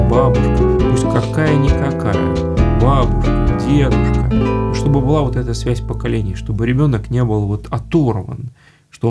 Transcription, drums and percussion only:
0.12 snare
0.34 cross-stick, snare
0.57 kick, snare
0.79 kick, snare
1.01 snare
1.23 cross-stick, snare
1.46 kick, snare
1.67 kick, cross-stick, snare
1.90 snare
2.12 snare
2.35 kick, snare
2.57 kick, cross-stick, snare
2.80 snare
3.02 snare
3.24 kick, cross-stick, snare
3.47 kick, snare
3.69 snare
3.91 cross-stick, snare
4.13 kick, snare

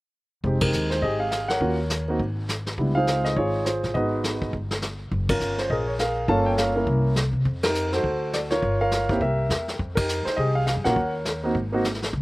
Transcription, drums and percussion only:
0.44 brush sweep, kick
0.61 kick, ride
0.73 hi-hat pedal
0.91 snare
1.02 brush sweep, kick
1.31 snare, hi-hat pedal
1.49 snare
1.61 brush sweep, kick
1.90 snare, hi-hat pedal
2.19 brush sweep, kick
2.49 snare, hi-hat pedal
2.66 snare
2.78 brush sweep, kick
3.07 snare, hi-hat pedal
3.25 snare
3.36 brush sweep, kick
3.66 snare, hi-hat pedal
3.83 snare
3.95 brush sweep, kick
4.24 snare, hi-hat pedal
4.42 kick
4.53 brush sweep, kick
4.71 snare
4.82 snare, hi-hat pedal
5.11 brush sweep, kick
5.29 kick, ride
5.40 hi-hat pedal
5.58 snare
5.70 brush sweep, kick
5.99 snare, hi-hat pedal
6.28 brush sweep, kick
6.58 snare, hi-hat pedal
6.87 brush sweep, kick
7.16 snare, hi-hat pedal
7.45 brush sweep, kick
7.63 snare, ride
7.75 hi-hat pedal
7.92 snare
8.04 brush sweep, kick
8.33 snare, hi-hat pedal
8.50 snare
8.62 brush sweep, kick
8.91 snare, hi-hat pedal
9.09 kick
9.21 brush sweep, kick
9.50 snare, hi-hat pedal
9.68 snare
9.79 brush sweep, kick
9.97 kick, ride
10.09 hi-hat pedal
10.26 snare
10.38 brush sweep, kick
10.67 snare, hi-hat pedal
10.85 snare
10.96 brush sweep, kick
11.25 snare, hi-hat pedal
11.55 brush sweep, kick
11.84 snare, hi-hat pedal
11.94 snare
12.02 snare
12.04 snare
12.13 brush sweep, kick

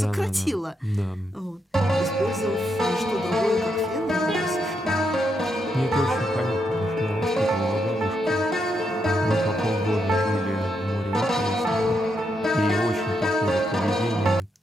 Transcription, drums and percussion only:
1.75 tabla na, tabla ge
2.02 tabla te
2.27 tabla te
2.53 tabla te
2.79 tabla na
3.06 tabla ke
3.31 tabla na
3.57 tabla ke
3.71 tabla te
3.84 tabla na
4.10 tabla ke
4.23 tabla te
4.36 tabla te
4.62 tabla te
4.88 tabla na, tabla ge
5.14 tabla te
5.40 tabla te
5.67 tabla te
5.92 tabla na, tabla ge
6.19 tabla te
6.45 tabla te
6.71 tabla te
6.98 tabla te
7.10 tabla te
7.23 tabla ke
7.36 tabla te
7.49 tabla na
7.75 tabla te
8.01 tabla na
8.27 tabla te
8.53 tabla te
8.80 tabla te
9.05 tabla na, tabla ge
9.32 tabla te
9.57 tabla te
9.83 tabla te
10.09 tabla na, tabla ge
10.35 tabla te
10.62 tabla te
10.87 tabla te
11.13 tabla na
11.39 tabla ke
11.65 tabla na
11.91 tabla ke
12.04 tabla te
12.18 tabla na
12.44 tabla ke
12.56 tabla te
12.69 tabla te
12.96 tabla te
13.21 tabla te
13.34 tabla te
13.48 tabla ke
13.60 tabla te
13.74 tabla te
14.00 tabla te
14.26 tabla na, tabla ge

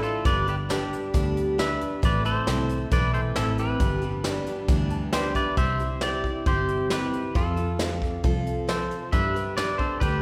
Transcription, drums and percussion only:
0.03 closed hi-hat
0.25 kick, closed hi-hat
0.47 closed hi-hat
0.70 snare, closed hi-hat
0.93 closed hi-hat
1.14 kick, closed hi-hat
1.37 closed hi-hat
1.59 snare, closed hi-hat
1.81 closed hi-hat
2.03 kick, closed hi-hat
2.25 closed hi-hat
2.47 snare, closed hi-hat
2.69 closed hi-hat
2.91 kick, closed hi-hat
3.14 closed hi-hat
3.36 snare, closed hi-hat
3.58 closed hi-hat
3.80 kick, closed hi-hat
4.01 closed hi-hat
4.24 snare, closed hi-hat
4.46 closed hi-hat
4.68 kick, closed hi-hat
4.90 closed hi-hat
5.13 snare, closed hi-hat
5.35 kick, closed hi-hat
5.57 kick, closed hi-hat
5.79 closed hi-hat
6.01 snare, closed hi-hat
6.24 kick
6.46 kick, closed hi-hat
6.68 closed hi-hat
6.90 snare, closed hi-hat
7.13 closed hi-hat
7.35 kick, closed hi-hat
7.57 closed hi-hat
7.79 snare, closed hi-hat
8.02 kick
8.23 kick, closed hi-hat
8.46 closed hi-hat
8.69 snare, closed hi-hat
8.91 closed hi-hat
9.13 kick, closed hi-hat
9.36 closed hi-hat
9.57 snare, closed hi-hat
9.79 kick
10.01 kick, closed hi-hat

